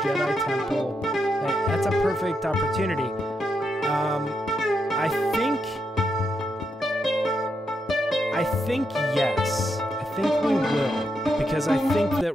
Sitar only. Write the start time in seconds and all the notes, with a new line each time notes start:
0.04 G4
0.15 F4
0.27 G4
0.36 A4
0.48 G4
0.59 F4
0.70 D4
1.04 A4
1.14 G4
1.48 A4
1.68 G4
1.91 G4
2.10 A4
2.56 A4
3.19 A4
3.40 G4
3.62 A4
3.82 A4
4.04 A4
4.26 A4
4.47 A4
4.58 G4
4.90 A4
5.12 G4
5.33 A4
5.54 A4
5.75 A4
5.97 A4
6.39 A4
6.60 A4
6.82 D5
7.04 C5
7.25 A4
7.67 A4
7.90 D5
8.11 C5
8.33 A4
8.74 A4
8.95 D5
9.16 C5
9.37 A4
9.48 A4
9.59 A4
9.69 A4
9.79 A4
9.91 A4
10.12 A4
10.23 D4
10.32 A4
10.43 C4
10.53 A4
10.64 A3
10.74 A4
10.84 A4
10.94 A4
11.04 A4
11.15 A4
11.25 D4
11.37 A4
11.47 A4
11.59 A4
11.68 C4
11.79 A4
11.90 D4
12.01 A4
12.11 C4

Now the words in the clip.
Jedi Temple. That's a perfect opportunity. Um, I think I think yes. I think we will because I think that